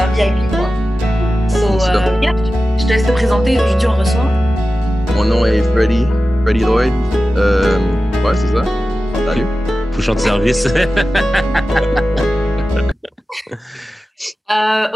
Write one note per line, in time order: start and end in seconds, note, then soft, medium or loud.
0.00 0.47 B1 medium
0.00 0.50 A2 medium
0.00 0.50 E3 medium
0.00 0.48 F#3 medium
0.00 0.50 A3 medium
0.00 0.49 A3 medium
0.00 0.50 C#4 medium
0.00 0.51 F#4 medium
0.00 0.52 G#4 loud
0.00 1.02 B4 medium
0.00 0.51 C#5 loud
0.49 0.98 G#1 loud
0.49 0.75 F#3 medium
0.49 0.98 A3 medium
0.49 0.75 A3 medium
0.49 0.74 C#4 medium
0.49 0.99 F#4 medium
0.49 0.73 F#4 medium
0.49 1.25 F#4 loud
0.49 0.99 C#5 medium
0.74 0.99 F#3 soft
0.74 0.99 A3 soft
0.74 0.99 C#4 soft
0.74 1.00 F#4 soft
0.99 2.49 A1 loud
0.99 1.51 A2 medium
0.99 2.50 A2 medium
0.99 1.51 E3 medium
0.99 1.49 F#3 medium
0.99 1.50 A3 medium
0.99 1.49 A3 medium
0.99 1.51 C#4 medium
0.99 1.52 F#4 medium
0.99 1.50 F#4 medium
0.99 1.50 E5 loud
1.25 1.54 E4 loud
1.50 2.51 F#3 medium
1.50 2.52 A3 medium
1.50 1.99 A3 medium
1.50 2.53 C#4 medium
1.50 2.00 F#4 medium
1.50 2.54 F#4 medium
1.50 2.01 C#5 medium
1.55 1.68 G#4 medium
2.01 2.50 A3 medium
2.01 2.51 F#4 medium
2.01 2.51 E5 medium
2.06 3.07 A4 medium
2.52 3.51 B1 loud
2.52 2.78 F#3 medium
2.52 3.01 A3 medium
2.52 2.78 A3 medium
2.52 2.77 C#4 medium
2.52 3.02 F#4 medium
2.52 2.76 F#4 medium
2.52 3.02 E5 medium
2.78 3.03 F#3 soft
2.78 3.03 A3 soft
2.78 3.03 C#4 soft
2.78 3.04 F#4 medium
3.03 3.29 A2 medium
3.03 3.29 E3 medium
3.03 3.30 F#3 medium
3.03 3.52 A3 medium
3.03 3.30 A3 medium
3.03 3.29 C#4 medium
3.03 3.53 F#4 medium
3.03 3.28 F#4 medium
3.03 3.53 E5 medium
3.07 3.58 B4 loud
3.29 3.53 F#3 soft
3.29 3.54 A3 soft
3.29 3.55 C#4 soft
3.29 3.55 F#4 medium
3.54 4.53 C#2 loud
3.54 4.05 F#3 medium
3.54 4.03 A3 medium
3.54 4.05 A3 medium
3.54 4.05 C#4 medium
3.54 4.03 F#4 medium
3.54 4.06 F#4 medium
3.54 4.04 E5 loud
3.59 5.06 C#5 loud
4.05 4.56 A2 medium
4.05 4.57 E3 medium
4.05 4.55 F#3 medium
4.05 4.54 A3 loud
4.05 4.56 A3 medium
4.05 4.57 C#4 medium
4.05 4.54 F#4 medium
4.05 4.57 F#4 medium
4.05 4.54 E5 loud
4.55 5.04 A1 medium
4.55 4.82 F#3 medium
4.55 5.04 A3 medium
4.55 4.82 A3 medium
4.55 4.81 C#4 medium
4.55 5.05 F#4 medium
4.55 4.80 F#4 medium
4.55 5.05 E5 medium
4.81 5.07 F#3 soft
4.81 5.07 A3 soft
4.81 5.08 C#4 soft
4.81 5.07 F#4 soft
5.07 6.57 B1 loud
5.07 5.58 B2 medium
5.07 6.56 B2 medium
5.07 5.57 E3 medium
5.07 5.56 G#3 medium
5.07 5.58 B3 medium
5.07 5.56 E4 medium
5.07 5.59 E4 medium
5.07 5.59 G#4 medium
5.07 5.56 B4 loud
5.07 6.58 B4 medium
5.58 6.58 E3 medium
5.58 6.07 G#3 medium
5.58 6.61 B3 medium
5.58 6.07 E4 medium
5.58 6.60 E4 medium
5.58 6.07 G#4 medium
5.58 6.61 G#4 medium
6.09 6.58 G#3 medium
6.09 6.58 E4 medium
6.09 6.58 B4 medium
6.60 7.08 A1 medium
6.60 6.85 E3 medium
6.60 7.09 G#3 medium
6.60 6.86 B3 medium
6.60 7.09 E4 medium
6.60 6.86 E4 medium
6.60 7.09 F#4 medium
6.60 6.84 G#4 medium
6.60 7.09 B4 medium
6.85 7.12 B3 soft
6.85 7.12 E4 soft
6.85 7.11 G#4 medium
7.10 7.59 B1 loud
7.10 7.36 B2 medium
7.10 8.60 B2 medium
7.10 7.37 F#3 medium
7.10 7.59 A3 medium
7.10 7.37 A3 medium
7.10 7.59 D#4 medium
7.10 7.37 D#4 medium
7.10 7.35 F#4 medium
7.10 7.27 G#4 medium
7.10 7.60 B4 medium
7.36 7.62 A3 soft
7.36 7.63 D#4 soft
7.36 7.62 F#4 soft
7.61 8.09 A1 medium
7.61 8.12 F#3 medium
7.61 8.10 A3 medium
7.61 8.13 A3 medium
7.61 8.10 D#4 medium
7.61 8.13 D#4 medium
7.61 8.14 F#4 medium
7.61 8.66 G#4 medium
7.61 8.11 B4 medium
8.12 8.60 B1 medium
8.12 8.64 B2 medium
8.12 8.62 F#3 medium
8.12 8.61 A3 medium
8.12 8.63 A3 medium
8.12 8.61 D#4 medium
8.12 8.64 D#4 medium
8.12 8.65 F#4 medium
8.12 8.62 G#4 loud
8.63 9.11 D#1 medium
8.63 8.89 F#3 medium
8.63 9.12 A3 medium
8.63 8.89 A3 medium
8.63 9.12 D#4 medium
8.63 8.90 D#4 medium
8.63 8.88 F#4 medium
8.63 9.17 F#4 medium
8.63 9.12 B4 medium
8.90 9.15 A3 soft
8.90 9.15 D#4 soft
8.90 9.15 F#4 soft
9.13 10.63 E1 loud
9.13 10.63 E3 medium
9.13 9.64 E3 medium
9.13 9.62 G#3 medium
9.13 9.65 B3 medium
9.13 9.66 C#4 medium
9.13 9.62 E4 medium
9.13 9.66 G#4 medium
9.13 9.63 C#5 loud
9.18 9.68 G#4 medium
9.65 10.66 E3 medium
9.65 10.13 B3 medium
9.65 10.67 B3 medium
9.65 10.68 C#4 medium
9.65 10.14 E4 medium
9.65 9.82 A4 medium
9.65 10.14 B4 medium
10.15 10.64 G#3 medium
10.15 10.64 E4 medium
10.15 10.64 C#5 medium
10.19 11.15 B4 medium
10.66 11.65 F#1 medium
10.66 10.92 E3 medium
10.66 11.15 G#3 medium
10.66 10.93 B3 medium
10.66 10.92 C#4 medium
10.66 11.15 E4 medium
10.66 10.90 G#4 medium
10.66 11.15 E5 medium
10.92 11.17 B3 soft
10.92 11.17 C#4 soft
10.92 11.17 G#4 soft
11.17 11.43 E3 medium
11.17 11.66 G#3 medium
11.17 11.43 B3 medium
11.17 11.43 C#4 medium
11.17 11.66 E4 medium
11.17 11.41 G#4 medium
11.17 11.66 C#5 medium
11.21 11.71 C#5 medium
11.42 11.67 B3 soft
11.42 11.68 C#4 soft
11.42 11.68 G#4 medium
11.68 12.66 G#1 medium
11.68 12.18 E3 soft
11.68 12.17 G#3 medium
11.68 12.18 B3 medium
11.68 12.19 C#4 medium
11.68 12.17 E4 medium
11.68 12.19 G#4 medium
11.68 12.22 B4 medium
11.68 12.18 C#5 loud
12.19 12.68 E3 medium
12.19 12.68 G#3 medium
12.19 12.69 B3 medium
12.19 12.70 C#4 medium
12.19 12.68 E4 medium
12.19 12.71 G#4 medium
12.19 12.91 G#4 medium
12.19 12.68 C#5 loud
12.69 12.91 B1 medium
12.69 12.91 E3 medium
12.69 12.91 G#3 medium
12.69 12.91 B3 medium
12.69 12.91 C#4 medium
12.69 12.91 E4 medium
12.69 12.91 G#4 medium
12.69 12.91 C#5 medium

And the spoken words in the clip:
un VIP, toi. So, euh, yeah, je te laisse te présenter. Aujourd'hui, on reçoit. Mon nom est Freddy, Freddy Lloyd. Euh, ouais, c'est ça. Salut. Pouchon de service. Euh,